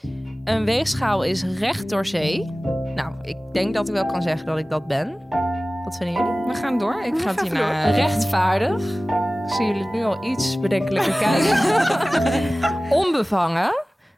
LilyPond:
<<
  \new Staff \with { instrumentName = "Felt piano" } { \time 3/4 \key c \major \tempo 4 = 70 << { r2. | <c'' e''>4. <e'' g''>4. | <f'' a''>4 <f'' b''>4. r8 | <d'' f''>4. <f'' a''>8 <g'' b''>4~ |
<g'' b''>2 r4 | } \\ { r2. | r2. | r2. | r2. |
r8 d''8 e''16 g''16 f''8 e''8 aes''8 | } >> }
  \new Staff \with { instrumentName = "Felt piano" } { \clef bass \time 3/4 \key c \major c,8 g,8 c4 g8 e8 | c,4 <g c' e'>4 r4 | f,4 <a c' f'>4 r4 | g,4 <g b f'>4 r4 |
c4 <e g c'>4 e,4 | }
>>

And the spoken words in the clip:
Een weegschaal is recht door zee. Nou, ik denk dat ik wel kan zeggen dat ik dat ben. Wat vinden jullie? We gaan door. Ik ga het hierna... Rechtvaardig. Ik zie jullie nu al iets bedenkelijker kijken. Onbevangen.